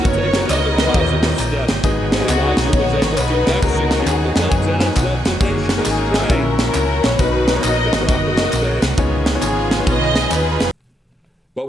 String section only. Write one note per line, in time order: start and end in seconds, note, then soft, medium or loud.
0.05 0.49 A#4 medium
0.05 0.50 C#5 loud
0.50 1.35 A#4 medium
0.50 1.35 B4 medium
0.50 1.39 D#5 loud
2.29 3.14 B3 medium
2.29 3.14 D#4 medium
2.29 2.70 F#4 loud
2.74 3.17 F#4 medium
2.74 3.18 C#5 loud
3.19 3.60 D#4 medium
3.19 3.60 F#4 medium
3.19 3.63 B4 loud
3.63 4.07 D#4 medium
3.63 4.48 F#4 medium
3.63 4.07 A#4 loud
4.08 5.22 B3 medium
4.08 5.22 D#4 medium
4.08 5.26 G#4 medium
5.85 6.27 C#4 medium
5.85 6.27 D#4 medium
5.85 6.27 G#4 medium
6.29 6.67 C#4 medium
6.29 6.67 E4 medium
6.29 6.66 A#4 loud
6.67 7.16 C#4 medium
6.67 7.16 E4 medium
6.67 7.01 A#4 loud
7.04 7.19 C#5 loud
7.19 8.05 D#4 medium
7.19 7.64 F#4 medium
7.19 7.64 B4 loud
7.65 8.09 F#4 medium
7.65 8.09 A#4 medium
7.65 8.06 D#5 loud
8.09 8.94 F#4 medium
8.09 8.95 A#4 medium
8.09 8.79 D#5 medium
9.44 10.28 B3 medium
9.44 10.28 F4 medium
9.44 9.85 G#4 medium
9.88 10.71 G#4 medium
9.88 10.32 B4 medium
9.88 10.33 D#5 loud
10.33 10.71 D#4 medium
10.33 10.71 F4 medium
10.33 10.71 B4 loud